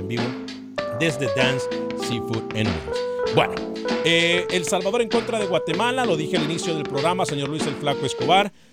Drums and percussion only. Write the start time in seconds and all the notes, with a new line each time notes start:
0.17 snare, closed hi-hat
0.48 closed hi-hat
0.78 kick, closed hi-hat
1.09 kick, closed hi-hat
1.27 closed hi-hat
1.41 snare, closed hi-hat
1.59 closed hi-hat
1.71 closed hi-hat
1.90 kick
2.02 closed hi-hat
2.33 kick, closed hi-hat
2.51 kick
2.64 snare, closed hi-hat
2.95 closed hi-hat
3.27 closed hi-hat
3.57 kick, closed hi-hat
3.76 closed hi-hat
3.88 snare, closed hi-hat
4.07 closed hi-hat
4.20 closed hi-hat
4.38 kick
4.50 kick, closed hi-hat
4.67 kick
4.81 closed hi-hat
5.12 snare, closed hi-hat
5.41 kick, closed hi-hat
5.74 kick, closed hi-hat
6.04 kick, closed hi-hat
6.35 snare, closed hi-hat
6.53 closed hi-hat
6.66 closed hi-hat
6.85 kick
6.97 closed hi-hat
7.28 kick, closed hi-hat
7.45 kick
7.59 snare, closed hi-hat
7.91 open hi-hat
8.21 closed hi-hat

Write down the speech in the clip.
en vivo desde Dance Seafood and Wings. Bueno, eh, El Salvador en contra de Guatemala, lo dije al inicio del programa, señor Luis el Flaco Escobar.